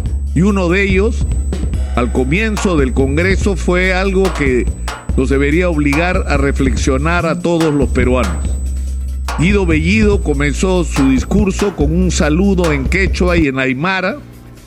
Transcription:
<<
  \new Staff \with { instrumentName = "808-style bass" } { \clef bass \time 4/4 \key c \phrygian \tempo 4 = 143 des,2 des,8. des,4 des,16 | c,2 bes,,16 c,16 c,8 ees,8 g,16 c,16 | bes,,2~ bes,,8 bes,,8 bes,,8 r8 | c,2~ c,8 c,8 c,8. c,16 |
des,4 f8 r4 des,8 des,4 | c,2 bes,,16 c,16 c,8 ees,8 g,16 c,16 | bes,,2~ bes,,8 bes,,8 bes,,8 r8 | c,2~ c,8 c,8 c,8. des,16 | }
  \new DrumStaff \with { instrumentName = "Drums" } \drummode { \time 4/4 <hh bd>8 hho8 hh8 hh8 bd8. bd16 bd8 sn16 bd16 | <cymc bd>8 hh8 hh8 hh8 <hc hh>8 <hh bd>8 <hh bd>8 hh16 bd16 | <hh bd>8 hh8 hh8 hh8 <hc hh>16 hc16 <hh bd>8 <hh bd>8 <hc hh>8 | <hh bd>8 hh8 hh8 hh8 <hc hh>8 <hh bd>8 <hh bd>8 hh16 bd16 |
<hh bd>8 hho8 hh8 hh8 <hc hh>8 <hh bd>32 hh32 hh32 hh32 <hh bd>8 <hc hh>8 | <hh bd>8 hh8 hh8 hh8 <hc hh>8 <hh bd>8 <hh bd>8 hh16 bd16 | <hh bd>8 hh8 hh8 hh8 <hc hh>8 <hh bd>8 <hh bd>8 <hc hh>8 | <hh bd>8 hh8 hh8 hh8 <hc hh>8 <hh bd>8 <hh bd>8 hh16 bd16 | }
>>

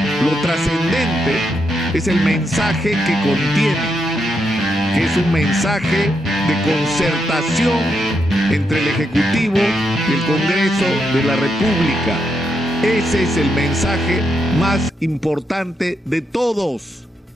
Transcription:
\new Staff \with { instrumentName = "Distorted electric guitar" } { \clef bass \time 4/4 \key e \minor \tempo 4 = 145 d4 e4 e,4 a,8 e,8 | e,8 e,8 g,8 r8 e,8 r8 g,4 | d4 e4 ais,8 a,8 g,4 | e,8 e,8 g,8 r8 e,8 r8 g,4 |
d4 e4 e,4 a,8 e,8 | g,8 g,8 a,8 r8 g,8 r8 a,4 | e4 g4 c8 c8 a,4 | <e, b, e>1~ |
<e, b, e>1 | }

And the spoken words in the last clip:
lo trascendente es el mensaje que contiene que es un mensaje de concertación entre el Ejecutivo y el Congreso de la República. Ese es el mensaje más importante de todos.